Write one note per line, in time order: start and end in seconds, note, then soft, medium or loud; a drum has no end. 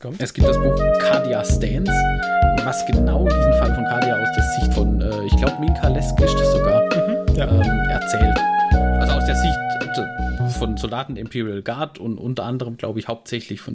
0.40 0.90 F#1 loud
0.40 2.89 F#3 medium
0.40 2.90 C#4 soft
0.40 2.90 G#4 medium
0.40 2.90 A#4 medium
0.40 0.76 C#5 medium
0.40 2.91 D#5 medium
0.40 kick loud
0.40 closed hi-hat medium
0.77 1.46 D#5 loud
0.77 closed hi-hat soft
1.13 cross-stick medium
1.13 closed hi-hat medium
1.49 1.81 F1 medium
1.49 kick medium
1.49 closed hi-hat medium
1.86 2.18 F#1 medium
1.86 2.24 F#5 loud
1.86 closed hi-hat medium
2.23 2.94 F5 loud
2.23 closed hi-hat medium
2.42 2.56 F#1 medium
2.42 kick medium
2.58 cross-stick medium
2.58 closed hi-hat medium
2.80 cross-stick soft
2.93 3.74 B1 medium
2.93 5.78 D#3 medium
2.93 5.79 B3 medium
2.93 5.79 A#4 medium
2.93 5.80 C#5 soft
2.93 5.80 D#5 medium
2.93 kick medium
2.93 closed hi-hat medium
3.25 3.33 D5 medium
3.30 3.69 D#5 medium
3.30 closed hi-hat medium
3.51 cross-stick soft
3.65 5.11 F#5 loud
3.65 closed hi-hat soft
4.02 cross-stick medium
4.02 closed hi-hat medium
4.38 4.48 B1 soft
4.38 kick medium
4.38 closed hi-hat medium
4.60 4.73 B1 medium
4.60 closed hi-hat soft
4.75 5.06 A#1 medium
4.75 closed hi-hat medium
5.12 5.30 A#5 medium
5.12 closed hi-hat medium
5.32 5.45 B1 medium
5.32 5.46 G#5 medium
5.32 kick medium
5.47 5.66 F#5 medium
5.47 cross-stick loud
5.47 closed hi-hat medium
5.68 5.82 F5 medium
5.68 kick medium
5.83 6.15 F1 medium
5.83 6.17 D#5 medium
5.83 kick medium
5.83 closed hi-hat medium
6.04 closed hi-hat soft
6.18 6.68 F#1 loud
6.18 8.67 F#3 medium
6.18 8.68 C#4 medium
6.18 8.68 G#4 medium
6.18 8.68 A#4 medium
6.18 6.27 C#5 medium
6.18 6.59 C#5 medium
6.18 kick loud
6.18 closed hi-hat medium
6.41 cross-stick soft
6.55 7.28 D#5 loud
6.55 closed hi-hat soft
6.91 cross-stick loud
6.91 closed hi-hat medium
7.28 7.46 F#1 medium
7.28 kick medium
7.28 closed hi-hat medium
7.51 7.63 F#2 medium
7.60 7.68 G#5 medium
7.60 closed hi-hat medium
7.65 7.95 F#1 medium
7.65 8.03 F#5 loud
8.01 8.24 F5 medium
8.01 closed hi-hat medium
8.21 8.34 A#1 medium
8.21 8.39 F#5 medium
8.21 kick medium
8.36 8.75 G#5 loud
8.36 cross-stick loud
8.36 closed hi-hat medium
8.58 cross-stick soft
8.71 9.52 B1 medium
8.71 11.57 B2 medium
8.71 11.57 B3 medium
8.71 11.57 A#4 medium
8.71 11.58 C#5 medium
8.71 8.81 D5 medium
8.71 11.62 F#5 loud
8.71 kick medium
8.71 closed hi-hat medium
8.81 11.62 D#5 medium
9.09 closed hi-hat medium
9.30 cross-stick soft
9.44 closed hi-hat soft
9.81 cross-stick medium
9.81 closed hi-hat medium
10.18 10.35 B1 medium
10.18 open hi-hat soft
10.39 10.51 B2 medium
10.54 10.85 B1 medium
10.54 closed hi-hat medium
10.91 closed hi-hat medium
11.12 11.24 B1 medium
11.26 cross-stick medium
11.26 closed hi-hat medium
11.48 cross-stick soft
11.62 11.93 A#1 medium
11.62 closed hi-hat medium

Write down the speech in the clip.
kommt. Es gibt das Buch Cardia Stance, was genau diesen Fall von Cardia aus der Sicht von, äh, ich glaube, Minka Lesk ist das sogar, mhm, ja. ähm, erzählt. Also aus der Sicht von Soldaten der Imperial Guard und unter anderem, glaube ich, hauptsächlich von